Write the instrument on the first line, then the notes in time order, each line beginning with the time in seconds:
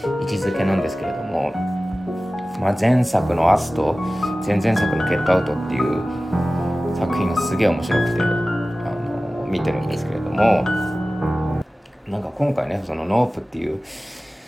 grand piano
0.04 C#3 A#4
0.42 B4
0.54 G#3 C#4 F4 C#5
0.78 D#5
1.04 F5
1.54 F#2 F#5
2.07 A#3 C#4 F#4
2.33 G#5
2.62 F#5
2.90 C#5
3.18 D#1 D#2
3.47 A#2
3.72 D#3
3.98 F#3 C#6
4.23 D#3 D#6
4.52 F#3
4.76 D#1 D#2 G#6
5.00 B2 F#6
5.18 F#6
5.26 F6
5.31 D#3
5.56 B3
5.79 D#3 D#6
6.07 B3
6.32 F1 F2
6.59 F3
6.84 G#3
7.10 B3 C#6
7.37 G#3 D#6
7.65 B3
7.91 A#1 A#2 G#6
8.18 F3 F#6
8.47 D4 F6
8.75 F4
9.03 D4
9.33 F4
9.58 D#1 D#2
9.86 A#2
10.14 D#3
10.38 F#3 F6
10.66 D#3 F#6
10.95 F#3
11.21 D#1 D#2
11.49 B2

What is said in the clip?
位置づけなんですけれども、まあ、前作の「アスと前々作の「ゲットアウト」っていう作品がすげえ面白くてあの見てるんですけれどもなんか今回ねその「ノープっていう